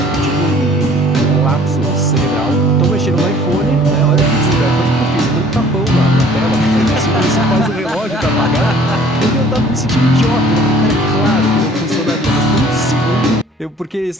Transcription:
Already playing: steel-string acoustic guitar G2, distorted electric guitar G2 D3 G3
0.14 picked electric bass G1, distorted electric guitar G2 D3 G3, steel-string acoustic guitar G2, kick, crash
0.46 picked electric bass G1, distorted electric guitar G2 D3, closed hi-hat
0.50 steel-string acoustic guitar B3
0.80 picked electric bass G1, distorted electric guitar G2 D3, steel-string acoustic guitar G4, closed hi-hat
1.14 picked electric bass G1, distorted electric guitar G2 D3, steel-string acoustic guitar D4, snare, closed hi-hat
1.48 picked electric bass G1, distorted electric guitar G2 D3, steel-string acoustic guitar G3, closed hi-hat
1.82 distorted electric guitar G2 D3, steel-string acoustic guitar D4, closed hi-hat
2.15 picked electric bass G1, distorted electric guitar G2 D3 G3, steel-string acoustic guitar G2, kick, closed hi-hat
2.49 picked electric bass G1, distorted electric guitar G2 D3, steel-string acoustic guitar B3, closed hi-hat
2.83 picked electric bass G1, distorted electric guitar G2 D3, steel-string acoustic guitar G4, kick, closed hi-hat
3.16 picked electric bass G1, distorted electric guitar G2 D3, steel-string acoustic guitar D4, snare, closed hi-hat
3.49 picked electric bass C#2, distorted electric guitar G2 D3, steel-string acoustic guitar G3, closed hi-hat
3.85 distorted electric guitar G2 D3, steel-string acoustic guitar D4, closed hi-hat
4.18 picked electric bass D1, distorted electric guitar D2 A2 D3, string machine F3 A3 D4 A4, kick, crash
4.52 picked electric bass E1, distorted electric guitar E2 B2 E3, string machine E3 B3 E4, kick, ride
4.85 ride
5.19 picked electric bass D1, distorted electric guitar D2 A2, string machine D3 F3 A3 F4, snare, ride
5.53 picked electric bass D1, distorted electric guitar D2 A2, kick, ride
5.86 picked electric bass F1, distorted electric guitar F2 C3 F3, kick, ride
6.20 picked electric bass D1, distorted electric guitar D2 A2 D3, kick, ride
6.53 ride
6.87 picked electric bass G1, distorted electric guitar G2 D3 G3, kick, ride
7.21 picked electric bass D1, distorted electric guitar D2 A2 D3, snare, ride
7.56 ride
7.89 ride
8.21 picked electric bass D1, distorted electric guitar D2 A2 D3, kick, ride
8.55 picked electric bass E1, distorted electric guitar E2 B2 E3, string machine E3 B3 E4, kick, ride
8.88 ride
9.21 picked electric bass D1, distorted electric guitar D2 A2, string machine D3 F3 A3 F4, snare, ride
9.55 picked electric bass D1, distorted electric guitar D2 A2, kick, ride
9.88 picked electric bass F1, distorted electric guitar F2 C3 F3, kick, ride
10.22 picked electric bass D1, distorted electric guitar D2 A2 D3, kick, ride
10.56 ride
10.90 picked electric bass G1, distorted electric guitar G2 D3 G3, kick, ride
11.22 picked electric bass D1, distorted electric guitar D2 A2 D3, snare
11.41 snare
11.58 snare
11.74 snare
11.90 snare
12.07 snare
12.23 picked electric bass D1, distorted electric guitar D2 A2 D3, kick, crash
12.56 picked electric bass E1, distorted electric guitar E2 B2 E3, string machine E3 B3 E4, kick, ride
12.91 ride
13.23 picked electric bass D1, distorted electric guitar D2 A2, string machine D3 F3 A3 F4, snare, ride

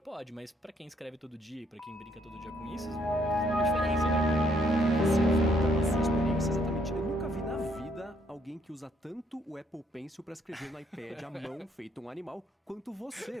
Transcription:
1.79 synth drone G#1 D#2, singing bowl B5
2.31 analog synth pad D#5
2.39 analog synth pad G#5
5.00 church bells G3
5.92 church bells A#3
6.60 analog synth pad G4
7.07 analog synth pad E5

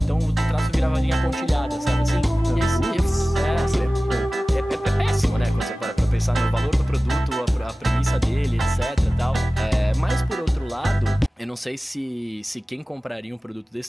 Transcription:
0.00 fingered electric bass A1
0.20 closed hi-hat
0.37 clean electric guitar C4 E4 A4, closed hi-hat
0.58 clean electric guitar C4 E4 A4, closed hi-hat
0.73 fingered electric bass C2, tonewheel organ C4, kick, cross-stick, closed hi-hat
0.95 closed hi-hat
1.11 clean electric guitar C4 E4 A4, closed hi-hat
1.32 clean electric guitar C4 E4 A4, closed hi-hat
1.48 tonewheel organ D4, kick, closed hi-hat
1.71 closed hi-hat
1.87 fingered electric bass B1, clean electric guitar C4 E4 A4, closed hi-hat
2.08 clean electric guitar C4 E4 A4, closed hi-hat
2.23 fingered electric bass A1, tonewheel organ E4, kick, cross-stick, closed hi-hat
2.45 closed hi-hat
2.61 fingered electric bass F1, clean electric guitar C4 E4 A4, closed hi-hat
2.82 clean electric guitar C4 E4 A4, closed hi-hat
2.98 fingered electric bass E1, tonewheel organ G4, kick, closed hi-hat
3.20 closed hi-hat
3.36 clean electric guitar G3 B3 E4, closed hi-hat
3.57 clean electric guitar G3 B3 E4, closed hi-hat
3.74 fingered electric bass B1, kick, cross-stick, closed hi-hat
3.95 closed hi-hat
4.11 clean electric guitar G3 B3 E4, closed hi-hat
4.32 clean electric guitar G3 B3 E4, closed hi-hat
4.48 kick, closed hi-hat
4.71 cross-stick, closed hi-hat
4.85 fingered electric bass G1, clean electric guitar G3 B3 E4, closed hi-hat
5.07 clean electric guitar G3 B3 E4, closed hi-hat
5.23 fingered electric bass A1, kick, cross-stick, closed hi-hat
5.45 closed hi-hat
5.60 clean electric guitar G3 B3 E4, closed hi-hat
5.82 clean electric guitar G3 B3 E4, closed hi-hat
5.98 fingered electric bass A1, kick, closed hi-hat
6.20 closed hi-hat
6.35 clean electric guitar C4 E4 A4, closed hi-hat
6.56 clean electric guitar C4 E4 A4, closed hi-hat
6.73 fingered electric bass C2, kick, cross-stick, closed hi-hat
6.94 closed hi-hat
7.10 clean electric guitar C4 E4 A4, closed hi-hat
7.31 clean electric guitar C4 E4 A4, closed hi-hat
7.47 kick, closed hi-hat
7.69 closed hi-hat
7.85 fingered electric bass B1, clean electric guitar C4 E4 A4, closed hi-hat
8.06 clean electric guitar C4 E4 A4, closed hi-hat
8.22 fingered electric bass A1, kick, cross-stick, closed hi-hat
8.44 closed hi-hat
8.59 fingered electric bass F1, clean electric guitar C4 E4 A4, closed hi-hat
8.81 clean electric guitar C4 E4 A4, closed hi-hat
8.98 fingered electric bass E1, kick, closed hi-hat
9.19 closed hi-hat
9.35 clean electric guitar B3 E4 G4, closed hi-hat
9.56 clean electric guitar B3 E4 G4, closed hi-hat
9.72 fingered electric bass B1, kick, cross-stick, closed hi-hat
9.94 closed hi-hat
10.09 clean electric guitar B3 E4 G4, closed hi-hat
10.31 clean electric guitar B3 E4 G4, closed hi-hat
10.47 kick, closed hi-hat
10.69 closed hi-hat
10.84 fingered electric bass G1, clean electric guitar B3 E4 G4, closed hi-hat
11.06 clean electric guitar B3 E4 G4, closed hi-hat
11.22 fingered electric bass B1, kick, snare

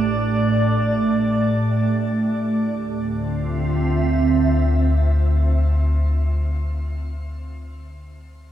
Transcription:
Already playing: synth drone A1, ambient pad A2 A3 G4 D5, synth texture D4 D5
2.70 synth drone D2, ambient pad D3
2.83 ambient pad C4
2.99 ambient pad F4
3.11 ambient pad E5

